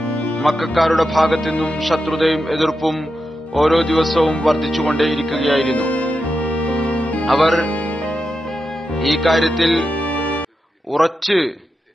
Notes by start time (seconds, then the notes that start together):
Already playing: A#2 D4 D5
0.01 C4
0.21 A#3 D4 F4
0.46 G3
0.68 D#2 G#3 D#4
0.73 D#5
1.17 A#3
1.62 G3 D#4
2.10 A#4
2.58 D#5
3.07 A#4
3.52 D#2 G3 G4 A#4
4.00 A#3
4.08 G#3
4.17 G3
4.25 F3
4.34 G3
4.43 A#3 D#4 G4 A#4
4.90 A#4
5.31 C4 D#4 C5 D#5
5.77 F4 A#4
6.22 D#2 A#3 G4 A#4
6.68 C4
7.13 G#3 D#4 G#4
7.57 A#4 C5
8.02 C5 D#5
8.45 G#4 C5
8.88 D#2 A#3 G4 A#4
9.31 A#3 F4
9.74 D4 G4 D5
9.78 G4
10.18 A#4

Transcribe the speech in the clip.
മക്കാരുടെ ഭാഗത്തു നിന്നും ശത്രുതയും എതിർപ്പും ഓരോ ദിവസവും വർദ്ധിച്ചുകൊണ്ടേയിരിക്കുകയായിരുന്നു. അവർ ഈ കാര്യത്തിൽ ഉറച്ച്